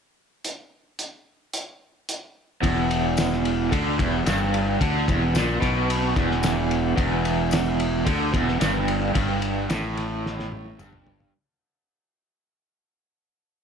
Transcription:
0.45 closed hi-hat
0.99 closed hi-hat
1.53 closed hi-hat
2.09 closed hi-hat
2.62 E1 E2, kick, ride
2.91 ride
3.17 snare, ride, tambourine
3.33 snare
3.45 ride
3.71 D2 D3, kick, ride
3.98 E1 E2, kick, ride
4.26 G1 G2, snare, ride, tambourine
4.54 ride
4.80 D2 D3, kick, ride
5.08 E1 E2, kick, ride
5.34 A#1 A#2, snare, ride, tambourine
5.61 B1 B2, kick, snare, ride
5.90 ride
6.15 E1 E2, kick, snare, ride
6.31 snare
6.43 snare, ride, tambourine
6.71 ride
6.96 E1 E2, kick, ride
7.25 ride
7.51 snare, ride, tambourine
7.80 ride
8.05 D2 D3, kick, ride
8.33 E1 E2, kick, snare, ride
8.48 snare
8.60 G1 G2, snare, ride, tambourine
8.88 ride
9.14 G1 G2, kick, ride
9.42 ride
9.69 A1 A2, snare, ride, tambourine
9.97 snare, ride
10.26 snare
10.40 snare
10.52 high tom
10.66 high tom
10.78 G1 G2, mid tom, tambourine
10.93 mid tom
11.07 floor tom
11.20 floor tom

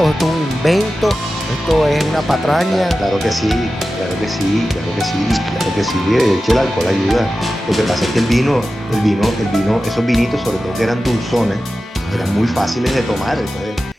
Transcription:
Already playing: E3 G3 B3 E4 E5 A5
0.05 E1
0.20 G3 B3 E4 B5, snare, ride
0.50 A1 F#4, ride
0.80 B3 E4, ride
0.95 G#1
1.03 D6
1.11 A1 A2 E3 G3 C4 E4 C5 A5 C6, kick, crash
1.41 A1 E3 E4, ride
1.46 C4
1.64 B5
1.71 E3 G3 C4 E4 A5, kick, ride
2.00 E3 C4 E4, snare, ride
2.31 E2 E4 F#5, ride
2.60 C4 E4 E5, ride
2.89 E1 E3 G3 B3 E4 E5 F#5, kick, ride
3.19 E2 E3 B3 E4 G5, ride
3.49 G3 B3 E4 F#5, kick, ride
3.65 E1
3.80 G3 B3 E4 E5, snare, ride
4.10 A1 F#4, ride
4.40 B3 E4, ride
4.55 A1
4.71 A1 A2 C4 E4 A4 C5 A5, kick, ride
5.00 A1 E3 E4 A4 F#5, ride
5.29 C4 E4 A4 G5, kick, ride
5.59 C4 E4 A4 A5, snare, ride
5.88 E2 E4 C6, ride
6.19 C4 E4 A4 B5, ride
6.49 A1 C4 E4 A4 A5, kick, ride
6.80 A2 E4 A4, ride
7.08 C4 E4 G5, kick, ride
7.14 A4
7.25 A1
7.38 A4 A5, snare
7.42 C4 E4
7.71 D2, snare
7.86 snare
8.01 E4 A4, snare
8.16 D2, snare
8.31 A1 E3 G3 C4, kick, closed hi-hat
8.62 A3, closed hi-hat
8.77 A1
8.92 E3 G5, closed hi-hat
9.22 G1 A3, kick, snare, closed hi-hat
9.45 F#5
9.53 E3 E5, closed hi-hat
9.68 A#1
9.83 A3, closed hi-hat
10.14 B1 B2 F#3 A3 F#4, kick, closed hi-hat
10.44 D4, closed hi-hat
10.59 B1
10.73 A3 D5, closed hi-hat
11.05 A1 A3, kick, snare, closed hi-hat
11.35 A3, closed hi-hat
11.51 B1
11.65 A3, closed hi-hat
11.95 E2 E3 B3 G4, kick, closed hi-hat
12.25 D4, closed hi-hat
12.43 E2
12.56 B3, closed hi-hat
12.86 D2 B3, kick, snare, closed hi-hat
13.16 B3, closed hi-hat
13.32 C#2
13.47 B3, closed hi-hat
13.77 C2 C3 G3 C4, kick, closed hi-hat

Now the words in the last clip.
¿O esto un invento? ¿Esto es no, una patraña? Claro, claro, que sí, claro que sí, claro que sí, claro que sí. Eche el alcohol ayuda. Lo que pasa es que el vino, el vino, el vino, esos vinitos, sobre todo que eran dulzones, ah. eran muy fáciles de tomar. Entonces,